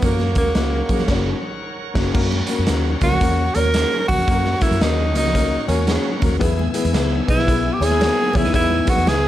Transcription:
0.02 fingered electric bass F#2, upright piano A#3 C#4 F#4 A#4, tenor saxophone A#3, tonewheel organ A#4 C#5 F#5 C#6, kick, closed hi-hat, low conga
0.20 snare, high conga
0.35 fingered electric bass D#2, upright piano A#3 C#4 F#4 A#4, tenor saxophone A#3, kick, closed hi-hat
0.46 high conga
0.55 fingered electric bass C#2, upright piano A#3 C#4 F#4 A#4, snare, closed hi-hat, muted conga
0.89 fingered electric bass F#3, upright piano A#3 C#4 F#4 G#4, kick, closed hi-hat, muted conga
0.99 snare, low conga
1.08 fingered electric bass F#1, upright piano A#3 C#4 F#4 C#5, kick, snare, crash
1.94 fingered electric bass F#1, upright piano A#3 C#4 F#4, kick, snare, crash
2.13 fingered electric bass F#2, upright piano A#3 C#4 F#4 A#4, tonewheel organ A#4 C#5 F#5 C#6, kick, crash, muted conga
2.32 high conga
2.47 upright piano A#3 C#4 F#4 A#4, closed hi-hat, muted conga
2.59 fingered electric bass F#2, high conga
2.67 fingered electric bass D#2, upright piano A#3 C#4 F#4 A#4, snare, closed hi-hat, muted conga
3.01 fingered electric bass C#2, upright piano A#3 C#4 F#4 A#4, tenor saxophone F#4, kick, closed hi-hat
3.12 low conga
3.20 fingered electric bass E2, upright piano A#3 C#4 F#4 A#4, kick, closed hi-hat, muted conga
3.55 fingered electric bass D#2, upright piano A#3 C#4 F#4 C#5, tenor saxophone A#4, closed hi-hat, muted conga
3.65 high conga
3.74 upright piano A#3 C#4 F#4 A#4, snare, closed hi-hat, muted conga
4.07 fingered electric bass C#2, upright piano A#3 C#4 F#4 A#4, tenor saxophone F#4, kick, closed hi-hat, low conga
4.18 fingered electric bass F2, closed hi-hat
4.27 fingered electric bass F#2, upright piano A#3 C#4 F#4 A#4, kick, closed hi-hat
4.45 snare, high conga
4.60 upright piano A#3 C#4 F#4 A#4, tenor saxophone E4, kick, closed hi-hat, muted conga
4.71 fingered electric bass F#2, closed hi-hat, high conga
4.80 fingered electric bass D#2, upright piano A#3 C#4 F#4 A#4, tenor saxophone D#4, snare, closed hi-hat, muted conga
5.13 fingered electric bass C#2, upright piano A#3 C#4 F#4 A#4, closed hi-hat, muted conga
5.17 tenor saxophone D#4
5.25 snare, low conga
5.33 upright piano A#3 C#4 F#4 A#4, kick, closed hi-hat
5.67 fingered electric bass E2, upright piano A#3 C#4 F#4 A#4, tenor saxophone C#4, closed hi-hat, muted conga
5.79 high conga
5.86 upright piano A#3 C#4 F#4 G#4, snare, closed hi-hat
6.19 fingered electric bass D#2, upright piano A#3 C#4 F#4 A#4, kick, closed hi-hat, muted conga, low conga
6.33 fingered electric bass D#2
6.39 fingered electric bass E2, upright piano E3 B3 E4 G#4 B4, tonewheel organ B3 G#5 E6, kick, closed hi-hat, muted conga
6.59 high conga
6.73 upright piano B3 E4 G#4 B4, closed hi-hat
6.85 fingered electric bass E2, closed hi-hat, high conga
6.92 fingered electric bass C#2, upright piano B3 E4 G#4 B4, snare, closed hi-hat, muted conga
7.26 fingered electric bass B1, upright piano B3 E4 G#4 B4, tenor saxophone E4, kick, closed hi-hat, muted conga
7.37 snare, low conga
7.46 upright piano B3 E4 G#4 B4, kick, closed hi-hat, muted conga
7.74 tenor saxophone G4
7.79 fingered electric bass D#2, upright piano B3 E4 G#4 C#5, closed hi-hat, muted conga
7.84 tenor saxophone G#4
7.91 clean electric guitar G#3 E4, high conga
7.99 clean electric guitar A#3 F#4, upright piano B3 E4 G#4 C#5, snare, closed hi-hat, muted conga
8.32 fingered electric bass C#2, upright piano B3 E4 G#4 C#5, clean electric guitar B3 G#4, kick, closed hi-hat, muted conga, low conga
8.37 tenor saxophone E4
8.43 fingered electric bass D#2, clean electric guitar D#4 B4, snare, closed hi-hat
8.52 fingered electric bass E2, upright piano E3 B3 E4 G#4 B4, tenor saxophone E4, kick, closed hi-hat
8.70 high conga
8.85 upright piano B3 E4 G#4 B4, kick, closed hi-hat, muted conga
8.89 tenor saxophone F#4
8.97 fingered electric bass E2, closed hi-hat, high conga
9.06 fingered electric bass C#2, upright piano B3 E4 G#4 B4, tenor saxophone G#4, snare, closed hi-hat, muted conga

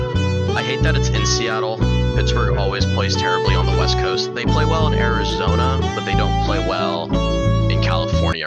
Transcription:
Already playing: nylon-string guitar B2 D3 A3 F#4, upright piano F#3 B3 D4 A4, electric slide guitar B4
0.14 fingered electric bass F#2, nylon-string guitar D4, electric slide guitar B4
0.47 nylon-string guitar A3, electric slide guitar A4
0.81 fingered electric bass B1, nylon-string guitar D4
1.14 nylon-string guitar F#4, electric slide guitar F#4
1.47 nylon-string guitar A3
1.78 fingered electric bass B1, nylon-string guitar B2, upright piano F#3 B3 D4
1.83 upright piano A4, electric slide guitar B4
2.14 fingered electric bass B1, nylon-string guitar A3
2.47 nylon-string guitar F#4
2.80 fingered electric bass F#2, nylon-string guitar D4, electric slide guitar B4
3.13 nylon-string guitar A3, electric slide guitar A4
3.45 fingered electric bass B1, nylon-string guitar D4, electric slide guitar B4
3.54 electric slide guitar A4
3.63 electric slide guitar G4
3.72 electric slide guitar A4
3.80 nylon-string guitar F#4, electric slide guitar F#4
4.14 nylon-string guitar A3
4.44 fingered electric bass A1, nylon-string guitar A2, upright piano G3 C#4 E4
4.48 electric slide guitar A4, upright piano A4
4.80 fingered electric bass A1, nylon-string guitar G3
5.14 nylon-string guitar D4
5.30 nylon-string guitar E4
5.46 fingered electric bass E2, nylon-string guitar B3, electric slide guitar A4
5.63 nylon-string guitar C#4
5.79 nylon-string guitar G3, electric slide guitar G4
6.12 fingered electric bass A1, nylon-string guitar C#4
6.45 nylon-string guitar E4, electric slide guitar E4
6.79 nylon-string guitar G3
7.09 fingered electric bass A1, nylon-string guitar A2, upright piano G3 C#4 E4
7.14 upright piano A4, electric slide guitar C#5
7.45 fingered electric bass A1, nylon-string guitar G3
7.78 nylon-string guitar E4
8.11 fingered electric bass E2, nylon-string guitar C#4, electric slide guitar C#5

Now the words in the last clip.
I hate that it's in Seattle. Pittsburgh Mhm. always plays terribly on the West Coast. They play well in Arizona, but they don't play well in California